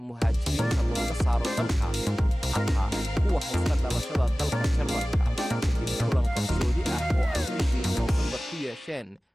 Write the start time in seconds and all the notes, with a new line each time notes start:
0.22 A#1 G#3 C4 D4 F4 G#4 A#4 D5, kick, ride
0.34 D2, closed hi-hat
0.46 D2, open hi-hat, ride
0.59 A#2 G#3 C4 D4 F4 A#4 D5, closed hi-hat
0.71 kick, snare, ride
0.95 A#1 G#3 C4 D4 F4 A#4 F5, open hi-hat, ride
1.08 closed hi-hat
1.20 kick, ride
1.33 A#1, closed hi-hat
1.44 G#3 C4 D4 F4 C5 D5, snare, open hi-hat, ride
1.57 A#2 G#3 C4 D4 F4 A#4, closed hi-hat
1.69 G#1, kick, snare, ride
1.82 G#3 C4 D#4 F4 A#4, closed hi-hat
1.93 A#4 F5, open hi-hat, ride
2.06 G#2, closed hi-hat
2.18 G#1 G#3 C4 D#4 F4 A#4, kick, ride
2.31 C2, closed hi-hat
2.43 C2, open hi-hat, ride
2.55 G#2 G#3 C4 D#4 F4 A#4, closed hi-hat
2.67 A#4, kick, snare, ride
2.92 G#1 G#3 C4 D#4 F4 A#4, snare, open hi-hat, ride
3.05 closed hi-hat
3.16 G#3 C4 D#4 F4 A#4, kick, ride
3.29 G#1, closed hi-hat
3.41 open hi-hat, ride
3.54 F2 G#3 C4 D#4 F4 A#4, closed hi-hat
3.66 kick, snare, ride
3.79 closed hi-hat
3.90 A#1 G#4 D5, open hi-hat, ride
4.03 closed hi-hat
4.15 A#1 G#3 C4 D4 F4 A#4, kick, ride
4.28 D2, closed hi-hat
4.39 D2, open hi-hat, ride
4.52 A#2 G#3 C4 D4 F4 A#4 D5, closed hi-hat
4.64 kick, snare, ride
4.88 A#1 G#3 C4 D4 F4 A#4 F5, open hi-hat, ride
5.01 closed hi-hat
5.13 kick, ride
5.26 A#1, closed hi-hat
5.38 G#3 C4 D4 F4 D5 G5, snare, open hi-hat, ride
5.50 A#2 G#3 C4 D4 F4 A#4, closed hi-hat
5.62 A#1, kick, snare, ride
5.75 G#3 C4 D4 F4 A#4, closed hi-hat
5.87 open hi-hat, ride
6.00 A#2, closed hi-hat
6.11 D#2 F#3 A#3 D#4 F4 A#4 F5, kick, ride
6.24 G#2 F5, closed hi-hat
6.36 G#2, open hi-hat, ride
6.48 D#1 F#3 A#3 D#4 F4 A#4, closed hi-hat
6.61 kick, snare, ride
6.85 D#2 F#3 A#3 D#4 F4 A#4, snare, open hi-hat, ride
6.98 F5, closed hi-hat
7.10 F#3 A#3 D#4 F4 A#4, kick, ride
7.23 D#2, closed hi-hat
7.35 D#2, open hi-hat, ride
7.47 F#3 A#3 D#4 F4 A#4, closed hi-hat
7.59 kick, snare, open hi-hat, ride
7.72 closed hi-hat
7.84 F#2, open hi-hat, ride
7.97 A#1, closed hi-hat
8.08 A#1 G#3 C4 D4 F4 A#4 C5 G#5, kick, crash